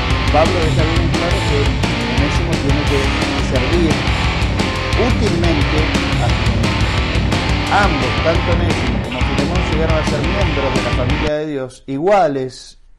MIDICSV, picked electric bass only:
0, 0, Header, 1, 2, 480
1, 0, Start_track
1, 0, Tempo, 343643
1, 154, Time_signature, 4, 2, 24, 8
1, 15756, End_track
2, 0, Start_track
2, 0, Title_t, "Picked electric bass"
2, 0, Program_c, 0, 34
2, 144, Note_on_c, 0, 29, 112
2, 373, Note_off_c, 0, 29, 0
2, 385, Note_on_c, 0, 30, 109
2, 839, Note_off_c, 0, 30, 0
2, 870, Note_on_c, 0, 29, 83
2, 1098, Note_off_c, 0, 29, 0
2, 1107, Note_on_c, 0, 33, 110
2, 1337, Note_off_c, 0, 33, 0
2, 1345, Note_on_c, 0, 29, 80
2, 1577, Note_off_c, 0, 29, 0
2, 1585, Note_on_c, 0, 29, 102
2, 1817, Note_off_c, 0, 29, 0
2, 1837, Note_on_c, 0, 33, 103
2, 2288, Note_off_c, 0, 33, 0
2, 2316, Note_on_c, 0, 29, 78
2, 2544, Note_off_c, 0, 29, 0
2, 2570, Note_on_c, 0, 34, 99
2, 3016, Note_off_c, 0, 34, 0
2, 3039, Note_on_c, 0, 29, 106
2, 3266, Note_off_c, 0, 29, 0
2, 3282, Note_on_c, 0, 29, 85
2, 3508, Note_off_c, 0, 29, 0
2, 3541, Note_on_c, 0, 29, 92
2, 3759, Note_off_c, 0, 29, 0
2, 3771, Note_on_c, 0, 33, 98
2, 3994, Note_off_c, 0, 33, 0
2, 4008, Note_on_c, 0, 24, 102
2, 4232, Note_off_c, 0, 24, 0
2, 4246, Note_on_c, 0, 25, 99
2, 4694, Note_off_c, 0, 25, 0
2, 4731, Note_on_c, 0, 24, 85
2, 4953, Note_off_c, 0, 24, 0
2, 4975, Note_on_c, 0, 28, 109
2, 5195, Note_off_c, 0, 28, 0
2, 5208, Note_on_c, 0, 24, 88
2, 5426, Note_off_c, 0, 24, 0
2, 5435, Note_on_c, 0, 24, 105
2, 5664, Note_off_c, 0, 24, 0
2, 5693, Note_on_c, 0, 28, 104
2, 6137, Note_off_c, 0, 28, 0
2, 6173, Note_on_c, 0, 24, 85
2, 6394, Note_off_c, 0, 24, 0
2, 6405, Note_on_c, 0, 29, 97
2, 6852, Note_off_c, 0, 29, 0
2, 6886, Note_on_c, 0, 24, 97
2, 7109, Note_off_c, 0, 24, 0
2, 7125, Note_on_c, 0, 24, 83
2, 7349, Note_off_c, 0, 24, 0
2, 7363, Note_on_c, 0, 24, 89
2, 7587, Note_off_c, 0, 24, 0
2, 7602, Note_on_c, 0, 28, 97
2, 7826, Note_off_c, 0, 28, 0
2, 7838, Note_on_c, 0, 24, 100
2, 8064, Note_off_c, 0, 24, 0
2, 8080, Note_on_c, 0, 25, 102
2, 8528, Note_off_c, 0, 25, 0
2, 8553, Note_on_c, 0, 24, 80
2, 8780, Note_off_c, 0, 24, 0
2, 8796, Note_on_c, 0, 28, 101
2, 9022, Note_off_c, 0, 28, 0
2, 9035, Note_on_c, 0, 24, 85
2, 9261, Note_off_c, 0, 24, 0
2, 9271, Note_on_c, 0, 24, 96
2, 9499, Note_off_c, 0, 24, 0
2, 9510, Note_on_c, 0, 28, 92
2, 9961, Note_off_c, 0, 28, 0
2, 9990, Note_on_c, 0, 24, 87
2, 10217, Note_off_c, 0, 24, 0
2, 10231, Note_on_c, 0, 29, 94
2, 10458, Note_off_c, 0, 29, 0
2, 10470, Note_on_c, 0, 31, 91
2, 10920, Note_off_c, 0, 31, 0
2, 10940, Note_on_c, 0, 32, 108
2, 11171, Note_off_c, 0, 32, 0
2, 11185, Note_on_c, 0, 31, 95
2, 11414, Note_off_c, 0, 31, 0
2, 11428, Note_on_c, 0, 24, 107
2, 11655, Note_off_c, 0, 24, 0
2, 11671, Note_on_c, 0, 24, 98
2, 11897, Note_off_c, 0, 24, 0
2, 11904, Note_on_c, 0, 24, 84
2, 12133, Note_off_c, 0, 24, 0
2, 12149, Note_on_c, 0, 28, 94
2, 12375, Note_off_c, 0, 28, 0
2, 12390, Note_on_c, 0, 24, 79
2, 12616, Note_off_c, 0, 24, 0
2, 12860, Note_on_c, 0, 25, 100
2, 13090, Note_off_c, 0, 25, 0
2, 13109, Note_on_c, 0, 24, 86
2, 13335, Note_off_c, 0, 24, 0
2, 13349, Note_on_c, 0, 28, 90
2, 13575, Note_off_c, 0, 28, 0
2, 13588, Note_on_c, 0, 24, 85
2, 13814, Note_off_c, 0, 24, 0
2, 13822, Note_on_c, 0, 29, 96
2, 14051, Note_off_c, 0, 29, 0
2, 14077, Note_on_c, 0, 24, 81
2, 14299, Note_off_c, 0, 24, 0
2, 14305, Note_on_c, 0, 24, 90
2, 14532, Note_off_c, 0, 24, 0
2, 14544, Note_on_c, 0, 29, 95
2, 14995, Note_off_c, 0, 29, 0
2, 15031, Note_on_c, 0, 31, 102
2, 15250, Note_off_c, 0, 31, 0
2, 15258, Note_on_c, 0, 24, 90
2, 15489, Note_off_c, 0, 24, 0
2, 15510, Note_on_c, 0, 24, 95
2, 15735, Note_off_c, 0, 24, 0
2, 15756, End_track
0, 0, End_of_file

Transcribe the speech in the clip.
Pablo deja bien en claro que Onésimo tiene que servir útilmente a Filemón. Ambos, tanto Onésimo como Filemón, llegaron a ser miembros de la familia de Dios, iguales